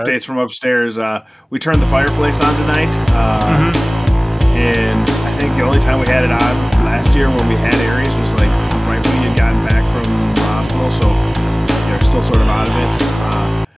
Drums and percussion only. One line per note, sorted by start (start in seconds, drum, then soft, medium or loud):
1.74 kick loud
1.74 ride medium
2.07 ride medium
2.41 snare loud
2.41 ride loud
2.74 ride medium
3.08 kick medium
3.08 ride loud
3.41 ride medium
3.74 snare loud
3.74 ride loud
4.07 kick medium
4.07 ride medium
4.41 kick loud
4.41 ride loud
4.74 ride medium
5.07 snare loud
5.07 ride medium
5.40 ride medium
5.73 kick medium
5.73 ride medium
6.06 ride medium
6.40 snare loud
6.40 ride medium
6.72 kick medium
6.72 ride medium
7.06 kick loud
7.06 ride medium
7.39 ride medium
7.72 snare loud
7.72 ride loud
8.05 ride medium
8.38 kick medium
8.38 ride loud
8.71 ride medium
9.04 snare loud
9.04 ride medium
9.37 kick medium
9.37 ride medium
9.70 kick loud
9.70 ride loud
10.04 ride medium
10.36 snare loud
10.36 ride loud
10.69 ride medium
11.02 kick medium
11.02 ride medium
11.35 ride medium
11.68 snare loud
11.68 ride medium
12.01 kick medium
12.01 ride medium
12.34 kick loud
12.34 crash loud
12.66 ride medium
12.99 snare loud
12.99 ride loud
13.32 ride medium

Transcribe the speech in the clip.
updates from upstairs. Uh, we turned the fireplace on tonight, uh, Mhm. and I think the only time we had it on last year when we had Aries was like right when he had gotten back from the hospital. So, you know, still sort of out of it. Uh,